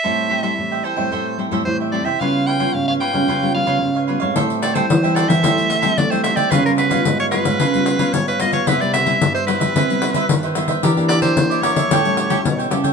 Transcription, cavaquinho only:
X:1
M:4/4
L:1/16
Q:1/4=111
K:Am
V:1 name="Cavaquinho"
[Aceg]2 [Aceg] [Aceg] z [ceg] [Aceg] [ceg] [Aceg]2 [Aceg] [Aceg] z [ceg] [Aceg] [ceg] | [^EB^c^e]2 [EBce] [EBce] z [Bce] [EBce] [Bce] [EBce]2 [EBce] [EBce] z [Bce] [EBce] [Bce] | [Aceg]2 [Aceg] [Aceg] z [ceg] [Aceg] [ceg] [Aceg]2 [Aceg] [Aceg] z [ceg] [Aceg] [ceg] | [^EB^c^e]2 [EBce] [EBce] z [Bce] [EBce] [Bce] [EBce]2 [EBce] [EBce] z [Bce] [EBce] [Bce] |
[EBce]2 [EBce] [EBce] z [Bce] [EBce] [Bce] [EBce]2 [EBce] [EBce] z [Bce] [EBce] [Bce] | [G_Bde]2 [GBde] [GBde] z [Bde] [GBde] [Bde] [GA^cg]2 [GAcg] [GAcg] z [Acg] [GAcg] [Acg] |]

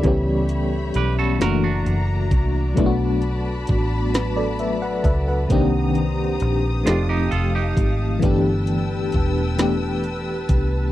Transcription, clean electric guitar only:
X:1
M:6/8
L:1/16
Q:3/8=44
K:Bphr
V:1 name="Clean electric guitar"
z4 [GB] [FA] [F^A] [DF]4- [DF] | z12 | z6 [D=F] [_EG] [FA] [EG]3 | z12 |]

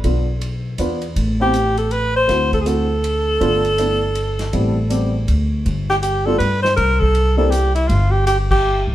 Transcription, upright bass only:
X:1
M:3/4
L:1/8
Q:"Swing" 1/4=160
K:Gmix
V:1 name="Upright bass" clef=bass
B,,,4 E,,2 | A,,,6 | D,,6 | G,,,6 |
A,,,4 D,,2 | G,,,4 G,,2 | C,,6 | G,,,4- G,,, C,, |]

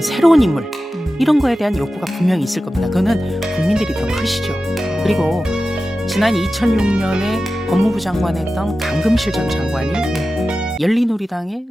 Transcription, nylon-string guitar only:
X:1
M:4/4
L:1/16
Q:"Swing 16ths" 1/4=89
K:F#
V:1 name="Nylon-string guitar"
[C,G,CEG]2 [G,CEG] [CEG]6- [CEG] [G,CEG]2 [G,CEG]2 [G,CEG]2 | [F,,C,F,A,CA]3 [F,A,CA]4 [F,,C,F,A,CA]4 [F,A,CA]2 [F,,C,F,A,CA]3 | [F,,C,F,A,CA]3 [F,A,CA]4 [F,,C,F,A,CA]4 [F,A,CA]2 [F,,C,F,A,CA]3 | [D,F,A,DF]3 [A,DF]4 [D,F,A,DF]4 [A,DF]2 [D,F,A,DF]3 |]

